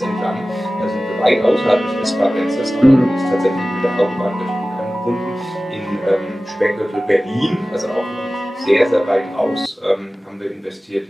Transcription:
0.00 0.63 F#3 medium
0.00 0.55 A3 medium
0.00 0.49 B5 medium
0.00 0.34 C6 medium
0.18 0.49 F#5 medium
0.49 0.79 C#5 medium
0.53 0.84 G#3 medium
0.65 0.96 B5 medium
0.80 1.30 A3 medium
0.80 1.45 A3 medium
0.80 1.25 C#5 medium
0.96 1.42 B4 medium
1.11 1.57 A4 medium
1.26 1.40 C#5 medium
1.41 1.56 A3 medium
1.41 2.06 B3 loud
1.41 1.86 C#5 medium
1.57 1.88 A3 medium
1.72 2.18 A4 medium
1.87 2.18 C#5 medium
2.03 2.78 A3 medium
2.03 2.37 C#4 medium
2.03 2.49 E5 medium
2.18 2.64 D5 medium
2.34 2.96 D4 medium
2.34 2.64 A4 medium
2.49 2.95 C#5 medium
2.64 2.95 E4 medium
2.79 3.10 D5 medium
2.94 3.45 F#3 medium
2.94 3.59 C#4 loud
2.94 3.25 F#4 medium
2.94 3.39 A5 medium
3.09 3.56 G#5 medium
3.25 3.71 F#5 medium
3.40 3.55 A5 medium
3.55 4.06 F#3 medium
3.55 4.10 B3 medium
3.55 4.01 A5 medium
3.71 4.02 F#4 medium
3.86 4.33 F#5 medium
4.02 4.33 A5 medium
4.10 4.21 B3 soft
4.18 4.93 F#3 medium
4.18 4.88 A3 medium
4.18 4.64 C6 medium
4.33 4.79 B5 medium
4.49 4.79 F#5 medium
4.63 5.10 A5 medium
4.79 5.10 C#5 medium
4.95 5.25 B5 medium
5.09 5.42 F#3 medium
5.09 5.41 F#4 medium
5.25 5.72 C6 soft
5.40 6.04 E3 medium
5.40 5.87 A5 soft
5.55 5.87 C#5 medium
5.87 6.33 C6 soft
6.02 6.29 F#3 medium
6.02 6.33 C#5 medium
6.27 6.34 A3 soft
6.33 6.95 G#3 medium
6.49 6.79 A5 soft
6.64 7.10 C6 soft
6.94 7.25 F#5 medium
7.26 7.55 A3 medium
7.26 7.57 F#4 medium
7.41 7.87 C6 soft
7.58 7.89 A3 medium
7.72 8.03 C#5 medium
7.87 8.51 B3 medium
8.02 8.49 C6 soft
8.18 8.49 C#5 medium
8.34 8.80 B5 soft
8.49 9.18 C#4 medium
8.64 8.95 A5 medium
8.80 8.94 C6 medium
8.95 9.41 C6 soft
9.10 9.41 F#5 medium
9.41 9.66 A3 medium
9.41 9.66 C#4 medium
9.56 9.66 F#5 soft

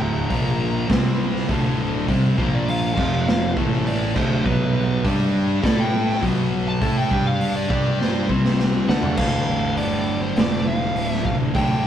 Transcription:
0.00 0.27 D1 loud
0.00 0.30 D2 medium
0.00 0.30 A2 loud
0.00 0.30 D3 loud
0.00 0.88 A#5 loud
0.30 0.86 A#1 medium
0.30 0.89 A#2 loud
0.30 0.89 F3 medium
0.30 0.90 A#3 loud
0.30 kick loud
0.30 open hi-hat medium
0.89 1.45 C2 loud
0.89 1.48 C3 medium
0.89 1.48 G3 medium
0.89 1.48 C4 loud
0.89 kick loud
0.89 snare loud
0.89 open hi-hat medium
1.36 snare soft
1.48 2.04 D1 loud
1.48 2.07 D2 medium
1.48 2.07 A2 loud
1.48 2.08 D3 loud
1.48 kick loud
1.48 open hi-hat medium
2.08 2.36 C2 loud
2.08 2.37 C3 loud
2.08 2.37 G3 medium
2.08 2.38 C4 loud
2.08 kick loud
2.08 open hi-hat medium
2.38 2.93 A#1 loud
2.38 2.97 A#2 medium
2.38 2.97 F3 medium
2.38 2.97 A#3 loud
2.38 2.53 C5 loud
2.38 kick loud
2.54 2.68 D5 loud
2.68 3.55 F5 loud
2.68 open hi-hat medium
2.97 3.52 F1 medium
2.97 3.56 F2 medium
2.97 3.56 C3 loud
2.97 3.56 F3 medium
2.97 kick loud
2.97 crash loud
3.29 snare loud
3.57 4.12 A1 loud
3.57 4.15 A2 loud
3.57 4.15 E3 medium
3.57 4.15 A3 loud
3.57 kick loud
3.73 snare soft
3.87 4.15 D5 medium
3.87 open hi-hat medium
4.16 4.43 D1 loud
4.16 4.44 D2 medium
4.16 4.44 A2 loud
4.16 4.45 D3 loud
4.16 4.45 C5 medium
4.16 kick loud
4.16 crash medium
4.45 5.01 B1 loud
4.45 5.03 B2 medium
4.45 5.04 F#3 loud
4.45 5.03 B3 loud
4.45 5.03 B4 loud
4.45 kick loud
5.04 5.60 G2 loud
5.04 5.62 G3 loud
5.04 5.63 D4 loud
5.04 5.63 G4 loud
5.04 kick loud
5.04 open hi-hat medium
5.63 6.19 A2 loud
5.63 6.22 A3 medium
5.63 6.22 E4 medium
5.63 6.22 A4 loud
5.63 5.78 D5 loud
5.63 kick loud
5.63 snare loud
5.63 open hi-hat medium
5.80 6.22 G5 loud
6.09 snare soft
6.23 6.78 B1 loud
6.23 6.81 B2 medium
6.23 6.81 F#3 loud
6.23 6.81 B3 loud
6.23 kick loud
6.23 open hi-hat medium
6.68 6.96 A5 loud
6.81 7.09 A2 loud
6.81 7.10 A3 loud
6.81 7.11 E4 medium
6.81 7.11 A4 loud
6.81 kick loud
6.81 open hi-hat medium
6.98 7.26 G5 medium
7.10 7.66 G2 loud
7.10 7.69 G3 medium
7.10 7.69 D4 medium
7.10 7.70 G4 loud
7.10 kick loud
7.27 7.55 F5 loud
7.41 open hi-hat medium
7.56 7.99 D5 loud
7.70 8.26 G2 medium
7.70 8.28 G3 medium
7.70 8.29 D4 medium
7.70 8.29 G4 loud
7.70 kick loud
8.00 8.29 C5 loud
8.00 snare medium
8.29 8.84 C2 medium
8.29 8.87 C3 loud
8.29 8.88 G3 loud
8.29 8.88 C4 loud
8.29 kick medium
8.45 snare medium
8.60 snare medium
8.88 9.16 D2 loud
8.88 9.17 D3 medium
8.88 9.17 A3 medium
8.88 9.17 D4 loud
8.88 9.16 F#5 loud
8.88 snare loud
9.03 floor tom loud
9.17 9.45 D1 medium
9.17 10.35 D2 medium
9.17 10.35 A2 medium
9.17 10.37 D3 medium
9.17 9.73 F5 loud
9.17 kick loud
9.17 crash loud
9.47 9.75 A1 medium
9.76 10.32 G1 loud
9.76 10.22 D5 medium
9.76 open hi-hat medium
10.22 10.37 C5 medium
10.35 10.91 F1 loud
10.35 11.52 D2 medium
10.35 11.53 A2 medium
10.35 11.53 D3 medium
10.35 10.67 D5 medium
10.35 snare loud
10.35 open hi-hat medium
10.67 11.10 F5 loud
10.95 11.50 D1 loud
10.95 open hi-hat medium
11.10 11.25 E5 loud
11.10 snare soft
11.25 11.34 F5 medium
11.25 kick medium
11.54 11.82 D1 loud
11.54 11.87 D2 medium
11.54 11.87 A2 medium
11.54 11.87 D3 loud
11.54 11.87 G5 loud
11.54 kick loud
11.54 open hi-hat medium
11.84 11.87 A1 medium

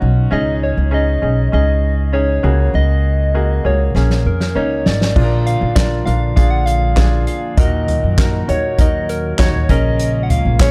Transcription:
0.00 0.30 B1 medium
0.00 0.31 C#4 medium
0.00 0.31 D#4 medium
0.00 0.33 F4 medium
0.00 0.33 F#4 medium
0.31 0.74 C#2 medium
0.31 1.18 G#2 medium
0.31 0.84 C#4 medium
0.31 0.85 D#4 medium
0.31 0.85 G#4 medium
0.31 0.65 D#5 loud
0.63 0.96 C#5 medium
0.77 1.19 C#2 medium
0.91 1.18 C#4 medium
0.91 1.18 D#4 medium
0.91 1.19 G#4 medium
0.91 1.53 D#5 loud
1.22 1.51 B1 medium
1.22 1.49 C#4 medium
1.22 1.49 D#4 medium
1.22 1.49 G#4 medium
1.52 2.40 C#2 medium
1.52 2.06 C#4 medium
1.52 2.06 D#4 soft
1.52 2.06 G#4 medium
1.52 2.10 D#5 loud
2.13 2.43 C#4 medium
2.13 2.43 D#4 medium
2.13 2.42 G#4 medium
2.13 2.76 C#5 loud
2.43 2.72 C#2 medium
2.43 3.30 C#3 medium
2.43 3.23 A#3 medium
2.43 3.23 F#4 medium
2.43 3.23 G#4 medium
2.74 3.61 C#2 medium
2.74 3.68 D#5 loud
3.34 3.61 A#3 medium
3.34 3.61 F#4 medium
3.34 3.61 G#4 medium
3.64 3.93 C#2 medium
3.64 3.91 A#3 medium
3.64 3.91 F#4 soft
3.64 3.91 G#4 medium
3.64 4.26 C#5 medium
3.95 4.23 A#1 medium
3.95 4.48 A#3 medium
3.95 4.48 C#4 medium
3.95 4.48 G#4 medium
3.95 snare medium
4.10 snare soft
4.25 4.53 F2 medium
4.25 4.58 A#4 medium
4.41 snare medium
4.55 4.84 C#2 medium
4.55 5.08 A#3 medium
4.55 5.09 C#4 medium
4.55 5.09 D#4 medium
4.55 4.88 C#5 medium
4.86 5.14 G#1 medium
4.86 5.48 D5 medium
4.86 snare medium
5.01 snare medium
5.14 5.58 A#1 medium
5.14 6.03 A#2 soft
5.14 7.55 D3 medium
5.14 7.55 F3 medium
5.14 6.03 F3 medium
5.14 9.65 A#3 medium
5.14 5.69 D4 medium
5.14 7.55 F4 medium
5.14 5.69 F4 medium
5.14 5.23 G#4 medium
5.14 kick loud
5.14 crash medium
5.23 5.73 A#4 medium
5.46 5.77 F5 loud
5.46 closed hi-hat medium
5.61 6.03 A#1 medium
5.75 6.02 D4 medium
5.75 6.03 F4 medium
5.75 6.03 A#4 medium
5.75 6.05 D5 loud
5.75 kick loud
5.75 snare loud
5.75 clap medium
5.75 closed hi-hat medium
6.06 6.35 A#1 medium
6.06 6.33 D4 medium
6.06 6.33 F4 soft
6.06 6.33 A#4 medium
6.06 6.34 F5 loud
6.06 closed hi-hat medium
6.36 7.24 A#1 medium
6.36 6.90 D4 medium
6.36 6.90 F4 medium
6.36 6.90 G#4 medium
6.36 6.52 F5 loud
6.36 kick medium
6.36 closed hi-hat medium
6.50 6.67 F#5 medium
6.66 7.27 F5 loud
6.66 closed hi-hat medium
6.96 7.50 D4 medium
6.96 7.50 F4 medium
6.96 7.51 G#4 medium
6.96 kick medium
6.96 snare medium
6.96 clap medium
6.96 closed hi-hat medium
7.27 7.41 F5 medium
7.27 closed hi-hat medium
7.57 8.00 D#2 medium
7.57 8.44 A#2 medium
7.57 9.68 D#3 medium
7.57 9.68 F#3 medium
7.57 8.11 D#4 medium
7.57 8.11 F#4 medium
7.57 9.68 F#4 medium
7.57 8.11 A#4 medium
7.57 8.51 D#5 loud
7.57 kick loud
7.57 closed hi-hat loud
7.88 closed hi-hat medium
7.88 floor tom medium
8.04 8.45 F#2 medium
8.18 8.45 D#4 medium
8.18 8.45 F#4 medium
8.18 8.45 A#4 medium
8.18 kick loud
8.18 snare medium
8.18 clap medium
8.18 closed hi-hat medium
8.48 8.77 D#2 medium
8.48 8.75 D#4 medium
8.48 8.75 F#4 medium
8.48 8.75 C#5 medium
8.48 8.82 C#5 medium
8.48 closed hi-hat medium
8.78 9.35 D#2 medium
8.78 9.32 D#4 medium
8.78 9.32 F#4 medium
8.78 9.32 A#4 medium
8.78 9.09 D#5 loud
8.78 kick loud
8.78 closed hi-hat medium
9.09 9.40 A#4 medium
9.09 closed hi-hat medium
9.38 9.67 D#2 medium
9.38 9.69 D#4 medium
9.38 9.69 F#4 medium
9.38 9.72 C#5 loud
9.38 9.69 C#5 medium
9.38 kick medium
9.38 snare medium
9.38 clap medium
9.38 closed hi-hat medium
9.54 floor tom soft
9.69 10.41 A#1 medium
9.69 10.70 C#3 medium
9.69 10.70 G#3 medium
9.69 10.70 A#3 medium
9.69 10.49 C#4 medium
9.69 10.70 F4 medium
9.69 10.49 G#4 medium
9.69 10.50 A#4 medium
9.69 10.25 D#5 loud
9.69 kick medium
9.69 closed hi-hat medium
9.69 floor tom medium
9.99 closed hi-hat loud
10.23 10.32 F#5 medium
10.30 10.63 F5 loud
10.30 closed hi-hat medium
10.30 floor tom medium
10.45 10.70 A#1 medium
10.60 10.70 C#4 medium
10.60 10.70 G#4 medium
10.60 10.70 C#5 medium
10.60 kick loud
10.60 snare medium
10.60 clap medium
10.60 closed hi-hat medium

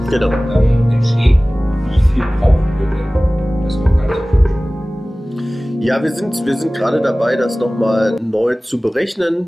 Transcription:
0.00 0.21 A#1 loud
0.00 1.22 C#3 medium
0.00 1.22 F3 medium
0.00 5.00 G#3 medium
0.00 1.22 A#3 medium
0.00 1.22 F4 medium
0.00 1.22 G#4 medium
0.00 0.27 C#5 medium
0.00 1.22 C#5 medium
0.08 cross-stick medium
0.08 closed hi-hat medium
0.20 0.53 G#1 loud
0.31 0.54 C5 medium
0.31 clap loud
0.31 closed hi-hat medium
0.55 1.23 A#2 loud
0.55 0.77 A#4 medium
0.55 kick loud
0.55 closed hi-hat medium
0.79 closed hi-hat medium
1.02 closed hi-hat medium
1.26 1.94 G#1 loud
1.26 5.00 D#3 medium
1.26 5.00 F#3 medium
1.26 5.00 G#3 medium
1.26 5.00 C4 medium
1.26 5.00 F#4 medium
1.26 3.13 F#4 medium
1.26 5.00 C5 medium
1.26 kick loud
1.26 closed hi-hat medium
1.49 closed hi-hat medium
1.73 closed hi-hat medium
1.97 2.42 G#1 loud
1.97 kick medium
1.97 closed hi-hat medium
2.20 clap loud
2.20 closed hi-hat medium
2.44 3.12 G#1 loud
2.44 kick loud
2.44 closed hi-hat medium
2.68 closed hi-hat medium
2.91 cross-stick medium
2.91 closed hi-hat medium
3.15 3.83 G#1 loud
3.15 5.02 G#4 medium
3.15 4.05 C5 loud
3.15 closed hi-hat medium
3.39 closed hi-hat medium
3.62 closed hi-hat medium
3.86 4.08 G#1 loud
3.86 kick medium
3.86 cross-stick medium
3.86 closed hi-hat medium
4.09 4.32 A#4 medium
4.09 clap loud
4.09 closed hi-hat medium
4.33 4.56 G#1 loud
4.33 5.00 G#4 medium
4.33 kick loud
4.33 closed hi-hat medium
4.45 cross-stick loud
5.04 8.18 C#3 medium
5.04 8.18 F3 medium
5.04 8.18 G#3 medium
5.04 8.18 A#3 medium
5.04 8.18 F4 medium
5.04 8.18 G#4 medium
5.04 8.18 C#5 medium
6.93 7.83 C#5 medium
7.88 8.10 C5 medium
8.11 8.18 A#4 medium

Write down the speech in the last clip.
Genau. Ähm, entstehen. Wie viel brauchen wir denn? Erstmal auf ganz Deutschland gesprochen. Ja, wir sind, wir sind gerade dabei, das nochmal neu zu berechnen.